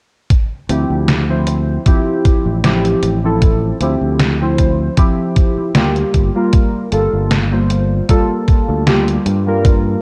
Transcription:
0.30 kick loud
0.30 closed hi-hat medium
0.69 0.83 D2 medium
0.69 1.24 F3 medium
0.69 1.24 C4 medium
0.69 1.25 E4 medium
0.69 1.25 G4 medium
0.69 closed hi-hat medium
0.90 1.77 D2 medium
1.08 snare loud
1.08 closed hi-hat medium
1.29 1.82 F3 medium
1.29 1.82 C4 medium
1.29 1.82 E4 medium
1.29 1.82 C5 medium
1.47 closed hi-hat medium
1.85 2.59 F3 medium
1.85 2.60 C4 medium
1.85 2.60 E4 medium
1.85 2.60 G4 medium
1.85 kick loud
1.85 closed hi-hat medium
2.25 kick medium
2.25 closed hi-hat medium
2.46 2.93 A1 medium
2.64 3.19 F3 medium
2.64 3.19 C4 medium
2.64 3.19 E4 medium
2.64 3.19 G4 medium
2.64 snare loud
2.64 closed hi-hat medium
2.85 closed hi-hat soft
3.03 3.71 A1 medium
3.03 closed hi-hat medium
3.24 3.77 F3 medium
3.24 3.77 C4 medium
3.24 3.77 E4 medium
3.24 3.77 A4 medium
3.42 kick loud
3.42 closed hi-hat medium
3.80 3.95 D2 medium
3.80 4.36 F3 medium
3.80 4.36 C4 medium
3.80 4.36 E4 medium
3.80 4.37 G4 medium
3.80 closed hi-hat medium
4.01 4.88 D2 medium
4.20 snare loud
4.20 closed hi-hat medium
4.41 4.93 F3 medium
4.41 4.94 C4 medium
4.41 4.94 E4 medium
4.41 4.94 C5 medium
4.58 kick medium
4.58 closed hi-hat medium
4.97 5.71 F3 medium
4.97 5.71 C4 medium
4.97 5.72 E4 medium
4.97 5.72 G4 loud
4.97 kick loud
4.97 closed hi-hat medium
5.36 kick loud
5.36 closed hi-hat medium
5.58 muted fingered electric bass stroke soft
5.75 6.03 D2 medium
5.75 6.30 G3 medium
5.75 6.31 A#3 medium
5.75 6.31 F4 medium
5.75 6.31 G4 medium
5.75 snare loud
5.75 closed hi-hat medium
5.96 closed hi-hat soft
6.14 6.29 G1 medium
6.14 kick medium
6.14 closed hi-hat medium
6.35 6.88 G3 medium
6.35 6.88 A#3 medium
6.35 6.88 F4 medium
6.35 6.89 A#4 medium
6.53 kick loud
6.53 closed hi-hat medium
6.91 7.07 G1 medium
6.91 7.47 G3 medium
6.91 7.47 A#3 medium
6.91 7.48 F4 medium
6.91 7.48 A4 medium
6.91 closed hi-hat medium
7.13 8.00 G1 medium
7.31 snare loud
7.31 closed hi-hat medium
7.51 8.05 G3 medium
7.51 8.05 A#3 medium
7.51 8.05 F4 medium
7.51 8.05 C5 medium
7.70 closed hi-hat medium
8.08 8.83 G3 medium
8.08 8.83 A#3 medium
8.08 8.83 F4 medium
8.08 8.83 A4 loud
8.08 kick loud
8.08 closed hi-hat medium
8.48 kick loud
8.48 closed hi-hat medium
8.69 9.17 D2 medium
8.87 9.42 G3 medium
8.87 9.42 A#3 medium
8.87 9.42 F4 medium
8.87 9.43 G4 medium
8.87 snare loud
8.87 closed hi-hat medium
9.08 closed hi-hat soft
9.26 9.95 G2 medium
9.26 closed hi-hat medium
9.47 10.00 G3 medium
9.47 10.00 A#3 medium
9.47 10.00 F4 medium
9.47 10.00 A#4 medium
9.65 kick loud
9.65 closed hi-hat medium

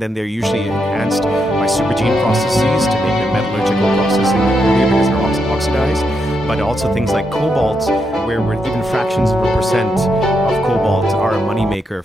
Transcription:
0.41 0.49 G1 soft
0.41 0.50 G2 soft
0.41 0.54 A3 medium
0.41 0.67 D4 soft
0.41 0.68 D4 soft
0.41 0.68 B4 soft
0.68 0.77 G1 soft
0.68 0.76 G2 soft
0.68 0.98 G3 soft
0.68 0.95 D4 soft
0.68 0.94 B4 soft
0.95 1.04 G1 soft
0.95 1.04 G2 soft
0.95 1.09 A3 soft
0.95 1.21 D4 soft
0.95 1.22 D4 soft
0.95 1.22 B4 soft
1.11 1.22 B3 medium
1.22 1.30 G1 soft
1.22 1.30 G2 soft
1.22 1.52 A3 medium
1.22 1.48 D4 soft
1.22 1.49 D4 soft
1.22 1.48 B4 soft
1.49 1.58 G1 soft
1.49 1.57 G2 soft
1.49 1.78 G3 medium
1.49 1.75 D4 soft
1.49 1.76 D4 soft
1.49 1.74 B4 soft
1.74 1.84 G1 soft
1.74 1.82 G2 soft
1.74 2.04 E3 medium
1.74 2.01 D4 soft
1.74 2.02 D4 soft
1.74 2.01 B4 soft
2.01 2.10 A1 soft
2.01 2.09 A2 soft
2.01 3.58 F#3 medium
2.01 2.27 C4 soft
2.01 2.28 F#4 soft
2.01 2.27 C5 soft
2.27 2.35 A1 soft
2.27 2.36 A2 medium
2.27 2.53 C4 soft
2.27 2.54 F#4 soft
2.27 2.53 C5 soft
2.54 2.62 A1 soft
2.54 2.62 A2 soft
2.54 2.78 C4 soft
2.54 2.80 F#4 soft
2.54 2.79 C5 soft
2.79 2.87 A1 soft
2.79 2.88 A2 soft
2.79 3.04 C4 soft
2.79 3.05 F#4 soft
2.79 3.05 C5 soft
3.05 3.13 A1 soft
3.05 3.14 A2 soft
3.05 3.30 C4 soft
3.05 3.31 F#4 soft
3.05 3.31 C5 soft
3.31 3.40 A1 soft
3.31 3.40 A2 soft
3.31 3.57 C4 soft
3.31 3.57 F#4 soft
3.31 3.57 C5 soft
3.56 4.32 G1 soft
3.56 4.32 G2 medium
3.56 3.70 B3 medium
3.56 4.32 D4 soft
3.56 4.31 G4 soft
3.56 4.32 B4 soft
3.83 3.95 A3 medium
4.10 4.16 B3 medium
4.23 4.38 C4 medium
4.36 5.15 C2 soft
4.36 5.16 C2 soft
4.36 4.64 B3 medium
4.36 5.17 E4 soft
4.36 5.17 A4 soft
4.36 5.17 C5 soft
4.63 4.90 A3 medium
4.91 5.03 G3 soft
5.17 6.57 D2 soft
5.17 6.58 D2 soft
5.17 6.51 F#3 medium
5.17 6.57 D4 soft
5.17 6.58 A4 soft
5.17 5.93 D5 soft
5.98 6.06 B4 soft
6.27 6.53 A4 soft
6.53 6.58 B4 soft
6.68 6.81 C5 soft
6.80 7.44 G1 soft
6.80 7.44 G2 soft
6.80 6.92 A3 medium
7.07 7.20 G3 soft
7.07 7.16 D4 soft
7.07 7.15 B4 soft
7.07 7.16 D5 soft
7.32 7.50 A3 soft
7.32 7.42 D4 soft
7.32 7.40 B4 soft
7.32 7.42 D5 soft
7.48 7.62 B3 medium
7.60 8.23 D2 soft
7.60 7.86 A3 medium
7.86 7.98 G3 medium
7.86 7.95 D4 soft
7.86 7.95 B4 soft
7.86 7.94 D5 soft
8.13 8.24 E3 medium
8.13 8.21 D4 soft
8.13 8.22 B4 soft
8.13 8.21 D5 soft
8.38 9.01 A1 medium
8.38 9.02 A2 medium
8.38 9.98 F#3 medium
8.64 8.73 F#4 soft
8.64 8.73 A4 soft
8.64 8.72 C5 soft
8.91 9.00 F#4 soft
8.91 9.01 A4 soft
8.91 8.99 C5 soft
9.17 9.80 A1 medium
9.17 9.80 A2 medium
9.43 9.51 F#4 soft
9.43 9.53 A4 soft
9.43 9.51 C5 soft
9.69 9.77 F#4 soft
9.69 9.79 A4 soft
9.69 9.77 C5 soft
9.95 10.59 F#1 medium
9.95 10.59 F#2 medium
9.95 10.24 A3 medium
10.21 10.51 G3 medium
10.21 10.30 F#4 soft
10.21 10.30 A4 soft
10.21 10.29 D5 soft
10.48 10.63 A3 medium
10.48 10.56 F#4 soft
10.48 10.57 A4 soft
10.48 10.56 D5 soft
10.64 10.78 B3 medium
10.76 11.42 G1 medium
10.76 11.42 G2 medium
10.76 11.02 A3 medium
11.03 11.30 G3 medium
11.03 11.11 E4 soft
11.03 11.13 B4 soft
11.03 11.11 D5 soft
11.30 11.58 F#3 soft
11.30 11.39 E4 soft
11.30 11.40 B4 soft
11.30 11.39 D5 soft
11.58 11.74 A1 soft
11.58 11.74 A2 soft
11.58 11.74 E3 medium

